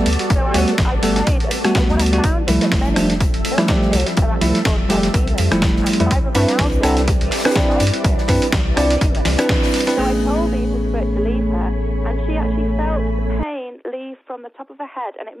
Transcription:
Already playing: string machine G3 B3 F#4 A4 D5
0.06 sub bass D2, closed hi-hat, open hi-hat
0.13 closed hi-hat
0.19 snare, closed hi-hat
0.30 sub bass G1, kick, closed hi-hat
0.54 sub bass D2, tine electric piano G3 A3 B3 F#4, closed hi-hat, open hi-hat
0.67 snare, closed hi-hat
0.78 sub bass G1, kick, snare, closed hi-hat
1.02 sub bass G1, tine electric piano G3 A3 B3 A4, closed hi-hat, open hi-hat
1.16 snare, closed hi-hat
1.27 kick, closed hi-hat
1.40 closed hi-hat
1.51 closed hi-hat, open hi-hat
1.64 tine electric piano G3 A3 B3 F#4, cross-stick, snare, closed hi-hat
1.75 kick, snare, closed hi-hat
1.89 sub bass D2, snare
1.99 closed hi-hat, open hi-hat
2.06 closed hi-hat
2.13 tine electric piano G3 A3 B3 F#4, closed hi-hat
2.23 sub bass F1, string machine F3 G3 C4 A4 E5, kick, closed hi-hat
2.47 sub bass C2, tine electric piano F3 G3 A3 E4, closed hi-hat, open hi-hat
2.61 snare, closed hi-hat
2.72 sub bass F1, kick, snare, closed hi-hat, open hi-hat
2.86 closed hi-hat
2.96 sub bass F1, tine electric piano F3 G3 A3 D4, cross-stick, closed hi-hat, open hi-hat
3.10 snare, closed hi-hat
3.20 kick, closed hi-hat
3.34 sub bass F1, closed hi-hat
3.45 closed hi-hat, open hi-hat
3.57 tine electric piano F3 G3 A3 E4, cross-stick, snare, closed hi-hat
3.68 tine electric piano F3 G3 A3 G4, kick, snare, closed hi-hat
3.82 snare
3.93 sub bass C2, closed hi-hat, open hi-hat
4.00 closed hi-hat
4.06 snare, closed hi-hat
4.17 sub bass F1, kick, closed hi-hat
4.41 sub bass C2, tine electric piano F3 G3 A3 E4, closed hi-hat, open hi-hat
4.55 snare, closed hi-hat
4.65 sub bass F1, kick, snare, closed hi-hat
4.89 sub bass F1, tine electric piano F3 G3 A3 G4, closed hi-hat, open hi-hat
5.03 snare, closed hi-hat
5.14 sub bass C2, kick, closed hi-hat
5.27 closed hi-hat
5.38 sub bass F2, closed hi-hat, open hi-hat
5.51 sub bass F1, tine electric piano F3 G3 A3 E4, cross-stick, snare, closed hi-hat
5.62 kick, snare, closed hi-hat
5.76 snare
5.86 closed hi-hat, open hi-hat
5.93 closed hi-hat
5.99 sub bass F2, tine electric piano F3 G3 A3 E4, closed hi-hat
6.11 sub bass C2, string machine E4 B4 D5, kick, closed hi-hat
6.35 sub bass G2, tine electric piano C4 D4 E4 B4, closed hi-hat, open hi-hat
6.48 snare, closed hi-hat
6.59 sub bass C2, kick, snare, closed hi-hat, open hi-hat
6.72 closed hi-hat
6.83 sub bass C2, tine electric piano C4 D4 E4 A4, cross-stick, closed hi-hat, open hi-hat
6.97 snare, closed hi-hat
7.08 kick, closed hi-hat
7.21 sub bass C2, closed hi-hat
7.31 snare, open hi-hat
7.38 snare, open hi-hat
7.45 tine electric piano C4 D4 E4 B4, cross-stick, snare, closed hi-hat, open hi-hat
7.50 snare, open hi-hat
7.56 tine electric piano C4 D4 E4 D5, kick, snare, closed hi-hat
7.70 snare
7.80 sub bass G2, closed hi-hat, open hi-hat
7.87 closed hi-hat
7.94 closed hi-hat
8.04 sub bass C2, kick, closed hi-hat
8.18 snare
8.28 sub bass G2, tine electric piano C4 D4 E4 B4, kick, snare, open hi-hat
8.42 closed hi-hat
8.52 sub bass C2, kick, snare, closed hi-hat
8.77 sub bass C2, tine electric piano C4 D4 E4 D5, cross-stick, closed hi-hat, open hi-hat
8.90 snare, closed hi-hat
9.01 sub bass G1, kick, closed hi-hat
9.15 closed hi-hat
9.25 sub bass C2, snare, closed hi-hat, open hi-hat
9.38 tine electric piano C4 D4 E4 B4, cross-stick, closed hi-hat
9.49 kick, snare, open hi-hat
9.63 snare, open hi-hat
9.74 snare, open hi-hat
9.80 closed hi-hat
9.87 tine electric piano C4 D4 E4 B4, snare, closed hi-hat, open hi-hat
9.97 sub bass A1, tine electric piano A3 B3 C#4 G#4, string machine A3 C#5 G#5 B5

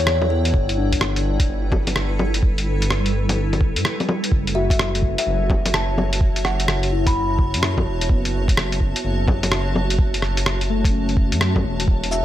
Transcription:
Already playing: detuned saw bass E2, ambient pad E4 D5 F#5 G5 A5
0.07 kalimba C#5, cross-stick
0.22 low bongo
0.30 kalimba A4
0.45 closed hi-hat
0.54 detuned saw bass G1, ambient pad G3, kick
0.69 ambient pad A4, closed hi-hat
0.77 synth keys D4, ambient pad B4
0.92 kick, closed hi-hat
1.01 cross-stick
1.16 closed hi-hat
1.40 kick, closed hi-hat
1.49 detuned saw bass G1
1.72 kick, low bongo
1.87 closed hi-hat, low bongo
1.96 detuned saw bass G1, cross-stick
2.19 low bongo
2.34 closed hi-hat
2.43 kick
2.58 closed hi-hat
2.82 closed hi-hat
2.90 cross-stick
3.06 closed hi-hat
3.29 closed hi-hat, low bongo
3.53 closed hi-hat, low bongo
3.61 kick
3.76 detuned saw bass G2, closed hi-hat
3.85 cross-stick
4.00 closed hi-hat, low bongo
4.09 low bongo
4.24 closed hi-hat
4.32 detuned saw bass F#1, ambient pad F#4, kick
4.47 ambient pad E5, closed hi-hat
4.54 synth keys F#4, ambient pad C#5 A5, kalimba E5
4.70 kalimba E5, kick, closed hi-hat
4.79 cross-stick
4.95 closed hi-hat
5.03 kick
5.18 kalimba E5, closed hi-hat
5.27 detuned saw bass F#1
5.50 kick, low bongo
5.66 closed hi-hat, low bongo
5.74 detuned saw bass F#1, kalimba A5, cross-stick
5.98 low bongo
6.13 closed hi-hat
6.21 kick
6.36 closed hi-hat
6.45 kalimba F#5, cross-stick
6.60 closed hi-hat
6.68 cross-stick
6.83 closed hi-hat
6.92 synth keys E4
7.07 kalimba B5, kick, closed hi-hat
7.39 kick
7.54 detuned saw bass F#2, closed hi-hat
7.63 cross-stick
7.77 kick, low bongo
7.87 detuned saw bass E1
8.01 closed hi-hat
8.09 detuned saw bass F#1, synth keys B3, kick
8.25 closed hi-hat
8.48 kick, closed hi-hat
8.57 cross-stick
8.72 closed hi-hat
8.80 kick
8.96 closed hi-hat
9.04 detuned saw bass F#1
9.28 kick, low bongo
9.43 closed hi-hat, low bongo
9.51 detuned saw bass F#1, cross-stick
9.75 low bongo
9.90 closed hi-hat
9.99 kick
10.14 closed hi-hat
10.22 cross-stick
10.37 closed hi-hat
10.46 cross-stick
10.61 closed hi-hat
10.70 synth keys A3
10.85 kick, closed hi-hat
10.90 synth keys C#4
11.09 closed hi-hat
11.17 kick
11.32 detuned saw bass F#2, closed hi-hat
11.41 cross-stick
11.56 kick, low bongo
11.64 detuned saw bass E1
11.80 closed hi-hat
11.87 detuned saw bass E1, ambient pad E4, kick
12.04 closed hi-hat
12.11 kalimba E5, cabasa

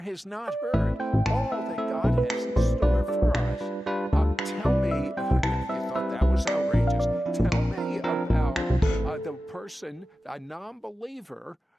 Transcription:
0.48 synth pluck D5
0.73 analog synth bass A1, tine electric piano A3 C4 E4 B4, synth pluck E5
1.00 tine electric piano A3 C4 E4 C5, synth pluck G5
1.14 analog synth bass A1
1.26 analog synth bass A1, tine electric piano A3 C4 E4 B4, synth pluck A5, finger snap
1.52 tine electric piano A3 C4 E4 B4, synth pluck E5
1.78 tine electric piano A3 C4 E4 A4, synth pluck E5
2.04 analog synth bass B1, tine electric piano A3 C4 E4 B4
2.18 synth pluck B4
2.30 tine electric piano A3 C4 E4 G4, finger snap
2.56 analog synth bass A#1, tine electric piano A3 C4 E4 D5, synth pluck C5
2.82 analog synth bass B1, tine electric piano G3 D4 F4 B4, synth pluck D5
3.08 tine electric piano G3 D4 F4 A4, synth pluck D5
3.22 analog synth bass B1
3.34 analog synth bass B1, tine electric piano G3 D4 F4 B4, finger snap
3.60 tine electric piano G3 D4 F4 B4
3.86 tine electric piano G3 D4 F4 B4
4.13 analog synth bass D2, tine electric piano G3 D4 F4 A4
4.39 tine electric piano G3 D4 F4 B4, finger snap
4.65 analog synth bass C2, tine electric piano G3 C4 E4 B4, synth pluck D5
4.91 synth pluck E5
5.17 tine electric piano G3 C4 E4 C5, synth pluck G5
5.31 analog synth bass C2
5.43 analog synth bass C2, tine electric piano G3 C4 E4 B4, synth pluck A5, finger snap
5.69 tine electric piano G3 C4 E4 B4, synth pluck E5
5.95 tine electric piano G3 C4 E4 B4, synth pluck E5
6.21 analog synth bass C2, tine electric piano G3 C4 E4 B4
6.47 tine electric piano G3 C4 E4 B4, synth pluck D5, finger snap
6.73 analog synth bass A#1, tine electric piano F3 C4 D4 A#4
6.87 synth pluck F5
6.99 synth pluck D5
7.25 tine electric piano F3 C4 D4 E4
7.40 analog synth bass A#1
7.52 analog synth bass A#1, tine electric piano F3 C4 D4 A#4, finger snap
7.78 tine electric piano F3 C4 D4 A#4
8.04 tine electric piano F3 C4 D4 A#4
8.30 analog synth bass A#1, tine electric piano F3 C4 D4 A#4
8.56 analog synth bass C2, tine electric piano F3 C4 D4 F4, finger snap
8.70 analog synth bass C2
8.82 analog synth bass A1, tine electric piano A3 C4 E4 B4, synth pluck A4, kick, crash

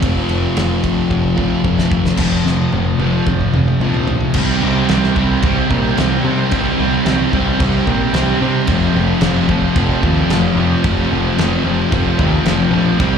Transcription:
Already playing: distorted electric guitar C4
0.00 picked electric bass F1, distorted electric guitar F2 C3 F3 A3 C4 F4, kick, ride
0.29 picked electric bass F1, ride
0.56 picked electric bass F1, snare, ride
0.84 kick, ride
1.10 picked electric bass F1, kick
1.36 distorted electric guitar F2 C3 F3 A3 C4 F4, kick
1.62 picked electric bass F1, distorted electric guitar F2 C3 F3 A3 C4 F4, kick
1.78 snare
1.91 picked electric bass F1, kick
2.05 snare
2.17 picked electric bass F1, distorted electric guitar F2 C3 F3, kick, snare, crash
2.44 picked electric bass F1, distorted electric guitar F2 C3, snare
2.72 picked electric bass F1, distorted electric guitar F2 C3, high tom
2.99 picked electric bass F1, distorted electric guitar F2 C3 F3, high tom
3.26 picked electric bass F1, distorted electric guitar F2 C3, kick, mid tom
3.41 mid tom
3.52 picked electric bass F1, distorted electric guitar F2 C3, mid tom
3.68 mid tom
3.80 picked electric bass A#1, distorted electric guitar F2 C3 F3, mid tom
3.94 floor tom
4.08 distorted electric guitar F2 C3, floor tom
4.21 floor tom
4.34 picked electric bass C2, distorted electric guitar C3 G3 C4 D#4, kick, crash
4.61 picked electric bass C2, distorted electric guitar C3 G3 C4 D#4
4.88 picked electric bass C2, distorted electric guitar C3 G3 C4 D#4, snare, crash
5.03 snare
5.14 picked electric bass C2, distorted electric guitar C3 G3 C4 D#4, kick
5.42 picked electric bass C2, distorted electric guitar C3 G3 C4 D#4, kick, crash
5.70 picked electric bass A#2, distorted electric guitar C3 G3 C4 D#4, kick
5.97 picked electric bass C2, distorted electric guitar C3 G3 C4 D#4, snare, crash
6.24 distorted electric guitar C3 G3 C4 D#4, picked electric bass C3
6.50 picked electric bass C2, distorted electric guitar C3 G3 C4 D#4, kick, crash
6.78 picked electric bass C2, distorted electric guitar C3 G3 C4 D#4
7.05 picked electric bass C2, distorted electric guitar C3 G3 C4 D#4, snare, crash
7.32 picked electric bass C2, distorted electric guitar C3 G3 C4 D#4, kick
7.60 picked electric bass C2, distorted electric guitar C3 G3 C4 D#4, kick, crash
7.87 picked electric bass A#2, distorted electric guitar C3 G3 C4 D#4, kick
8.14 picked electric bass C2, distorted electric guitar C3 G3 C4 D#4, snare, crash
8.41 distorted electric guitar C3 G3 C4 D#4, picked electric bass C3
8.67 picked electric bass F1, distorted electric guitar F2 C3 F3 A3 C4, kick, crash
8.94 picked electric bass F1, distorted electric guitar F2 C3 F3 A3 C4
9.21 picked electric bass F1, distorted electric guitar F2 C3 F3 A3 C4, snare, crash
9.48 picked electric bass F1, distorted electric guitar F2 C3 F3 A3 C4, kick
9.75 picked electric bass F1, distorted electric guitar F2 C3 F3 A3 C4, kick, crash
10.02 picked electric bass D#2, distorted electric guitar F2 C3 F3 A3 C4, kick
10.29 picked electric bass F1, distorted electric guitar F2 C3 F3 A3 C4, snare, crash
10.56 picked electric bass F2, distorted electric guitar F2 C3 F3 A3
10.60 distorted electric guitar C4
10.83 picked electric bass F1, distorted electric guitar F2 C3 F3 A3 C4, kick, crash
11.11 picked electric bass F1, distorted electric guitar F2 C3 F3 A3 C4
11.37 picked electric bass F1, distorted electric guitar F2 C3 F3 A3 C4, snare, crash
11.64 picked electric bass F1, distorted electric guitar F2 C3 F3 A3 C4
11.91 picked electric bass F1, distorted electric guitar F2 C3 F3 A3 C4, kick, crash
12.18 picked electric bass D#2, distorted electric guitar F2 C3 F3 A3 C4, kick
12.45 picked electric bass F1, distorted electric guitar F2 C3 F3 A3 C4, snare, crash
12.71 picked electric bass A#1, distorted electric guitar F2 C3 F3 A3 C4
12.99 picked electric bass C2, distorted electric guitar C3 G3 C4 D#4, kick, crash

